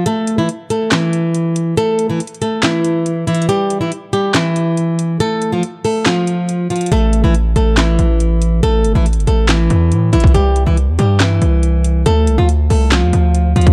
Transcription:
0.06 A3 A4, closed hi-hat
0.27 closed hi-hat
0.38 E3 E4
0.49 closed hi-hat
0.70 A3 A4, closed hi-hat
0.92 E3 E4, snare, clap, closed hi-hat
1.13 closed hi-hat
1.34 closed hi-hat
1.56 closed hi-hat
1.77 A3 A4, closed hi-hat
1.99 closed hi-hat
2.10 E3 E4
2.20 closed hi-hat
2.27 closed hi-hat
2.34 closed hi-hat
2.42 A3 A4, closed hi-hat
2.63 E3 E4, snare, clap, closed hi-hat
2.85 closed hi-hat
3.06 closed hi-hat
3.27 E3 E4, closed hi-hat
3.35 closed hi-hat
3.42 closed hi-hat
3.49 G3 G4, closed hi-hat
3.70 closed hi-hat
3.81 E3 E4
3.92 closed hi-hat
4.13 G3 G4, closed hi-hat
4.34 E3 E4, snare, clap, closed hi-hat
4.56 closed hi-hat
4.77 closed hi-hat
4.99 closed hi-hat
5.20 A3 A4, closed hi-hat
5.42 closed hi-hat
5.52 F3 F4
5.63 closed hi-hat
5.84 A3 A4, open hi-hat
6.06 F3 F4, snare, clap, closed hi-hat
6.27 closed hi-hat
6.49 closed hi-hat
6.70 F3 F4, closed hi-hat
6.76 closed hi-hat
6.81 closed hi-hat
6.86 closed hi-hat
6.92 A1 A3 A4, closed hi-hat
7.13 closed hi-hat
7.24 A1 E3 E4
7.34 closed hi-hat
7.56 A1 A3 A4, closed hi-hat
7.77 E3 E4, snare, clap, closed hi-hat
7.99 A1, closed hi-hat
8.20 closed hi-hat
8.42 closed hi-hat
8.63 A1 A3 A4, closed hi-hat
8.84 G1, closed hi-hat
8.95 A1 E3 E4
9.06 closed hi-hat
9.13 G1, closed hi-hat
9.20 closed hi-hat
9.27 A1 A3 A4, closed hi-hat
9.49 E3 E4, snare, clap, closed hi-hat
9.70 E2, closed hi-hat
9.92 A2, closed hi-hat
10.13 A1 E3 E4, closed hi-hat
10.20 kick, closed hi-hat
10.27 closed hi-hat
10.34 C2 G3 G4, closed hi-hat
10.56 closed hi-hat
10.66 C2 E3 E4
10.77 closed hi-hat
10.88 E2
10.99 G2 G3 G4, closed hi-hat
11.20 E3 E4, snare, clap, closed hi-hat
11.42 C2, closed hi-hat
11.63 closed hi-hat
11.84 closed hi-hat
12.06 D2 A3 A4, closed hi-hat
12.27 C2, closed hi-hat
12.38 D2 F3 F4
12.49 closed hi-hat
12.70 C2 A3 A4, open hi-hat
12.92 F3 F4, snare, clap, closed hi-hat
13.02 E2
13.13 D2, closed hi-hat
13.35 closed hi-hat
13.56 D2 F3 F4, closed hi-hat
13.61 closed hi-hat
13.67 kick, closed hi-hat

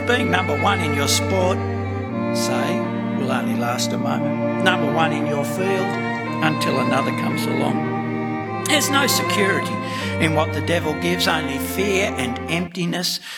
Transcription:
Already playing: G2 A#3 D4 A4
0.34 C4
0.70 A#3
1.06 D4
1.42 A#3 G4
1.78 C4
2.12 A#2 G3 D4 F4
2.84 A#3 D4
3.19 C4
3.53 D4
4.22 D3 F4
5.25 D5
5.58 G4 A#4
5.92 F4
6.25 A#2 D#3 D#4 C5
6.59 D4
6.95 D#4
7.31 A4
7.68 D#4 G4
8.07 G4
8.47 A2 F3 C5
9.24 F4
9.62 C4
9.99 G2 G3 D4 A#4
10.41 D#4
10.81 F2 C4 F4 A#4
11.66 F4 A4
12.07 G4
12.48 F4

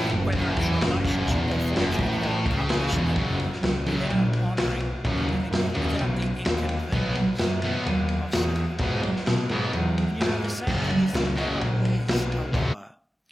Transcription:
0.10 F#1 F#2, ride
0.32 F#1 F#2, kick, ride
0.56 E2 E3, kick, ride
0.81 F#1 F#2, snare, ride
1.04 F#1 F#2, kick, ride
1.28 E1 E2, kick, ride
1.51 ride
1.76 F#1 F#2, snare, ride
1.99 A1 A2, kick, ride
2.23 ride
2.45 C#2 C#3, kick, ride
2.69 snare, ride
2.92 E1 E2, kick, ride
3.15 F#1 F#2 C#3 F#3, kick, ride
3.40 ride
3.53 snare
3.63 C#2, snare, ride
3.86 F#2 C#3 F#3, ride
4.10 A#1, ride
4.33 ride
4.57 B1, snare, ride
4.80 ride
5.04 D#2 F#2 C#3 F#3, kick, ride
5.29 ride
5.51 F#2, snare, ride
5.74 D#2 F#2 C#3 F#3, ride
5.99 B1, ride
6.22 ride
6.45 D#2, snare, ride
6.69 ride
6.92 B1 B2 F#3 B3, kick, ride
7.15 ride
7.38 F#2, snare, ride
7.62 B2 F#3 B3, ride
7.86 D#2, ride
8.09 ride
8.32 E2, snare, ride
8.56 ride
8.78 G#2 B2 F#3 B3, kick, ride
9.03 ride
9.16 snare
9.26 B2, snare, ride
9.49 G#2 B2 F#3 B3, ride
9.73 E2, ride
9.98 ride
10.20 G#2, snare, ride
10.44 ride
10.67 F#1 F#2 C#3 F#3, kick, crash
10.90 ride
11.13 C#2, snare, ride
11.36 F#2 C#3 F#3, ride
11.61 A#1, ride
11.85 ride
12.08 B1, snare, ride
12.32 ride
12.52 D#2 F#2 C#3 F#3, kick, ride

